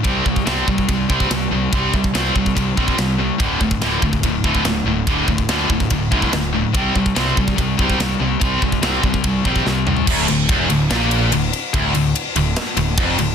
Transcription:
<<
  \new Staff \with { instrumentName = "Distorted electric guitar" } { \clef bass \time 4/4 \key c \mixolydian \tempo 4 = 144 <c g c'>8 <c g>8 <c g c'>8 <c g>8 <c g>8 <c g c'>8 <c g>8 <c g>8 | <c g c'>8 <c g>8 <c g c'>8 <c g>8 <c g>8 <c g c'>8 <c g>8 <c g>8 | <d, a, d>8 <d, a,>8 <d, a, d>8 <d, a,>8 <d, a,>8 <d, a, d>8 <d, a,>8 <d, a,>8 | <d, a, d>8 <d, a,>8 <d, a, d>8 <d, a,>8 <d, a,>8 <d, a, d>8 <d, a,>8 <d, a,>8 |
<c g c'>8 <c g>8 <c g c'>8 <c g>8 <c g>8 <c g c'>8 <c g>8 <c g>8 | <c g c'>8 <c g>8 <c g c'>8 <c g>8 <c g>8 <c g c'>8 <c g>8 <c g>8 | d,8 d,8 e,8 d,8 bes,4 d,8 r8 | d,8 d,8 r8 d,8 r8 d,8 f,8 d,8 | }
  \new Staff \with { instrumentName = "Distorted electric guitar" } { \clef bass \time 4/4 \key c \mixolydian <c g c'>8 <c g>8 <c g c'>8 <c g>8 <c g>8 <c g c'>8 <c g>8 <c g>8 | <c g c'>8 <c g>8 <c g c'>8 <c g>8 <c g>8 <c g c'>8 <c g>8 <c g>8 | <d, a, d>8 <d, a,>8 <d, a, d>8 <d, a,>8 <d, a,>8 <d, a, d>8 <d, a,>8 <d, a,>8 | <d, a, d>8 <d, a,>8 <d, a, d>8 <d, a,>8 <d, a,>8 <d, a, d>8 <d, a,>8 <d, a,>8 |
<c g c'>8 <c g>8 <c g c'>8 <c g>8 <c g>8 <c g c'>8 <c g>8 <c g>8 | <c g c'>8 <c g>8 <c g c'>8 <c g>8 <c g>8 <c g c'>8 <c g>8 <c g>8 | d,8 d,8 e,8 d,8 bes,4 d,8 r8 | d,8 d,8 r8 d,8 r8 d,8 f,8 d,8 | }
  \new Staff \with { instrumentName = "Picked electric bass" } { \clef bass \time 4/4 \key c \mixolydian c,8 c,8 c,8 c,8 c,8 c,8 c,8 c,8 | c,8 c,8 c,8 c,8 c,8 bes,,8 c,4 | d,,8 d,,8 d,,8 d,,8 d,,8 d,,8 d,,8 d,,8 | d,,8 d,,8 d,8 d,,8 d,,8 c,8 d,,4 |
c,8 c,8 c,8 c,8 c,8 c,8 c,8 c,8 | c,8 c,8 c,8 c,8 c,8 bes,,8 c,4 | d,,8 d,,8 e,,8 d,,8 bes,,4 d,,8 r8 | d,,8 d,,8 r8 d,,8 r8 d,,8 f,,8 d,,8 | }
  \new DrumStaff \with { instrumentName = "Drums" } \drummode { \time 4/4 <bd rb>8 bd16 bd16 <rb sn>8 bd16 bd16 <bd rb>8 bd16 bd16 <rb sn>4 | <bd rb>8 bd16 bd16 <rb sn>8 bd16 bd16 <bd rb>8 bd16 bd16 <rb sn>4 | <bd rb>8 bd16 bd16 <rb sn>8 bd16 bd16 <bd rb>8 bd16 bd16 <rb sn>4 | <bd rb>8 bd16 bd16 <rb sn>8 bd16 bd16 <bd rb>8 bd16 bd16 <rb sn>4 |
<bd rb>8 bd16 bd16 <rb sn>8 bd16 bd16 <bd rb>8 bd16 bd16 <rb sn>4 | <bd rb>8 bd16 bd16 <rb sn>8 bd16 bd16 <bd rb>8 bd16 bd16 sn8 toml16 tomfh16 | <cymc bd>8 cymr8 <bd cymr>8 cymr8 <cymr sn>8 cymr8 cymr8 cymr8 | <bd cymr>8 cymr8 cymr8 cymr8 <cymr sn>8 cymr8 <bd cymr>8 cymr8 | }
>>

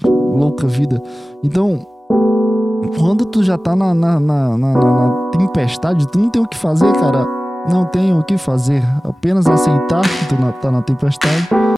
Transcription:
<<
  \new Staff \with { instrumentName = "Grand piano" } { \time 4/4 \key b \minor \tempo 4 = 102 <b d' fis'>2.~ <b d' fis'>8 <a b g'>8~ | <a b g'>2.~ <a b g'>8 r8 | <b d' fis'>2.~ <b d' fis'>8 <b cis' fis'>8~ | <b cis' fis'>2.~ <b cis' fis'>8 r8 |
<b d' fis'>2.~ <b d' fis'>8 <a b g'>8 | }
  \new DrumStaff \with { instrumentName = "Drums" } \drummode { \time 4/4 r4 r4 r4 r4 | r4 r4 r4 r4 | r4 r4 r4 r4 | r4 r4 r4 r4 |
r4 <hc sn>4 r4 <hc sn>4 | }
>>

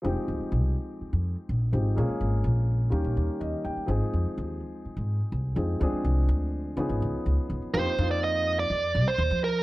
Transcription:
<<
  \new Staff \with { instrumentName = "Lead electric guitar" } { \time 4/4 \key f \minor \tempo 4 = 125 r1 | r1 | r1 | r1 |
c''8. d''16 ees''8. d''4 c''8. bes'8 | }
  \new Staff \with { instrumentName = "Grand piano" } { \time 4/4 \key f \minor << { r1 | r2. ees''8 g''8 | r1 | r1 |
r1 | } \\ { <f aes c' ees' g'>2.~ <f aes c' ees' g'>8 <f aes c' ees' g'>8 | <f aes bes des' aes'>2 <ees g bes des' g'>2 | <f aes c' ees' aes'>2.~ <f aes c' ees' aes'>8 <f aes c' ees' aes'>8 | <f aes c' d' aes'>2 <f ces' des' ees' aes'>2 |
<f bes c' ees' g'>8 <f bes c' ees' f'>4. r2 | } >> }
  \new Staff \with { instrumentName = "Upright bass" } { \clef bass \time 4/4 \key f \minor f,,16 r16 d,16 r16 c,8 r8. f,8 r16 bes,,8 aes,,8 | bes,,16 r16 aes,,8 bes,,4 ees,16 bes,,16 ees,16 r16 ees,16 r16 ees,16 r16 | aes,,16 r16 f,16 r16 ees,8 r8. aes,8 r16 c,8 f,8 | d,16 r16 c,8 d,4 des,16 aes,,16 des,16 r16 des,16 r16 des,16 r16 |
f,16 r16 f,4. f,8 c,16 r16 ees,16 f8. | }
>>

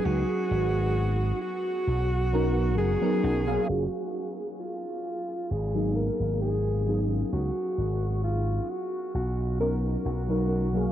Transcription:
<<
  \new Staff \with { instrumentName = "Alto saxophone" } { \time 4/4 \key fis \major \tempo 4 = 66 fis'4. fis'4. gis'4 | fis'4 eis'4 gis'8 ais'8 gis'8 r8 | fis'4 eis'8 fis'8 fis'8 ais'8 fis'4 | }
  \new Staff \with { instrumentName = "FM electric piano" } { \time 4/4 \key fis \major <fis b cis' dis' gis'>4. r4 <fis b cis' dis' ais'>8. <fis b cis' dis' ais'>8 <fis ais cis' gis' eis''>16 | <fis ais cis' eis' gis'>16 r2 <fis ais b dis' gis'>4~ <fis ais b dis' gis'>16 <fis b cis' dis' gis'>8~ | <fis b cis' dis' gis'>4. r4 <fis b cis' dis' ais'>8. <fis b cis' dis' ais'>8 <fis ais cis' gis' eis''>16 | }
  \new Staff \with { instrumentName = "Slap bass" } { \clef bass \time 4/4 \key fis \major cis,16 r16 gis,,4 r8 b,,4 fis,,16 r16 b,,16 r16 | fis,,16 r4. r16 gis,,8. gis,,4~ gis,,16 | cis,16 r16 gis,,4 r8 b,,4 b,,4 | }
>>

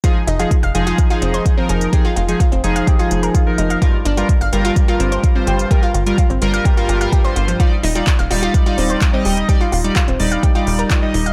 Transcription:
<<
  \new Staff \with { instrumentName = "Synth pluck" } { \time 4/4 \key f \dorian \tempo 4 = 127 f'16 r16 ees'16 f'16 r16 f''16 f'16 f'16 r16 f'16 c'16 c''16 r16 c'16 aes'16 r16 | g'16 f'16 f'16 r16 f'16 c'16 r16 f''16 g'16 f'16 r16 bes'16 f'16 r16 ees'16 f''16 | f'16 r16 d'16 f'16 r16 f''16 f'16 f'16 r16 f'16 c'16 c''16 r16 c'16 g'16 r16 | g'16 f'16 f'16 r16 f'16 c'16 r16 f''16 g'16 f'16 g'16 f''16 g'16 c''16 f'16 f16 |
f'16 r16 ees'16 f'16 r16 f''16 f'16 f'16 r16 f'16 c'16 c''16 r16 c'16 g'16 r16 | g'16 f'16 f'16 r16 f'16 c'16 r16 f''16 g'16 f'16 r16 bes'16 f'16 r16 ees'16 f''16 | }
  \new Staff \with { instrumentName = "Analog polysynth" } { \time 4/4 \key f \dorian <f ees' aes'>16 r8 <f ees' aes'>16 r8 <f ees' aes'>8. <f ees' aes'>4 <f ees' bes'>8. | <f ees' aes'>16 r8 <f ees' aes'>16 r8 <f ees' aes'>8. <f ees' aes'>4 <f ees' bes'>8. | <g, g f' bes'>16 r8 <g, g f' bes'>16 r8 <g, g f' bes'>8. <g, g f' bes'>4 <g, g f' c''>8. | <g, g f' bes'>16 r8 <g, g f' bes'>16 r8 <g, g f' bes'>8. <g, g f' bes'>8 <g, g f' bes'>8 <g, g f' c''>8. |
<g ees' d''>16 r8 <g ees' d''>16 r8 <g ees' d''>8. <g ees' d''>4 <g ees' ees''>8. | <g ees' d''>16 r8 <g ees' d''>16 r8 <g ees' d''>8. <g ees' d''>4 <g ees' ees''>8. | }
  \new Staff \with { instrumentName = "Analog synth bass" } { \clef bass \time 4/4 \key f \dorian r8 f,,8 r16 f,,16 f,,8 r8 f,,8 r8 f,,8 | r8 f,,8 r16 f,,16 f,,8 r8 f,,8 r8 f,,8 | r8 g,,8 r16 g,,16 g,,8 r8 g,,8 r8 g,,8 | r8 g,,8 r16 g,,16 g,,8 r8 g,,8 r8 g,,8 |
r8 ees,,8 r16 ees,,16 ees,,8 r8 ees,,8 r8 ees,,8 | r8 ees,,8 r16 ees,,16 ees,,8 r8 ees,,8 r8 ees,,8 | }
  \new DrumStaff \with { instrumentName = "Drums" } \drummode { \time 4/4 <hh bd>8 hh16 hh16 <hh bd>16 hh16 hh16 hh16 <hh bd>16 hh16 hh16 hh16 <hh bd>8 hh16 hh16 | <hh bd>8 hh16 hh16 <hh bd>16 hh16 hh16 hh16 <hh bd>16 hh16 hh16 hh16 <hh bd>8 hh16 hh16 | <hh bd>8 hh16 hh16 <hh bd>16 hh16 hh16 hh16 <hh bd>16 hh16 hh16 hh16 <hh bd>8 hh16 hh16 | <hh bd>8 hh16 hh16 <hh bd>16 hh16 hh16 hh16 <hh bd>16 hh16 hh16 hh16 <hh bd>8 hh16 hh16 |
<hh bd>8 hho16 hh16 <hc hh bd>16 hh16 hho16 hh16 <hh bd>16 hh16 hho16 hh16 <hc hh bd>8 hho16 hh16 | <hh bd>8 hho16 hh16 <hc hh bd>16 hh16 hho16 hh16 <hh bd>16 hh16 hho16 hh16 <hc hh bd>8 hho16 hh16 | }
>>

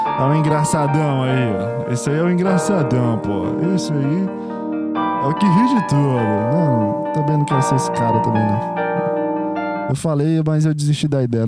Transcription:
<<
  \new Staff \with { instrumentName = "Harp" } { \time 6/8 \key ees \major \tempo 4. = 49 << { <f'' d'''>8 bes''8 g''8 f''4. | g''2. | \key g \phrygian d'''8 b''8 aes''8 g''4. | d'''8 bes''8 aes''8 g''4 f''8 | } \\ { <aes'' bes''>4. <bes' d''>4. | <bes' ees''>2. | <g'' b''>4. <b' d''>4. | <g'' bes''>4. <bes' d''>4. | } >> }
  \new Staff \with { instrumentName = "Harp" } { \time 6/8 \key ees \major <d, f'>16 aes16 bes16 f'16 bes16 aes16 bes16 c'16 bes16 aes16 f'16 bes16 | <ees,, ees,>16 g16 bes16 ees'16 bes16 g16 bes16 c'16 bes16 g16 ees'16 bes16 | \key g \phrygian b,,16 g16 d'16 g16 d'16 g16 d'16 ees'16 d'16 g16 d'16 g16 | bes,,16 g16 d'16 g16 d'16 g16 d'16 ees'16 d'16 g16 d'16 g16 | }
>>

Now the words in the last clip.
É o engraçadão aí, ó. Esse aí é o engraçadão, pô. Esse aí é o que ri de tudo. Não, também não quero ser esse cara também, não. Eu falei, mas eu desisti da ideia.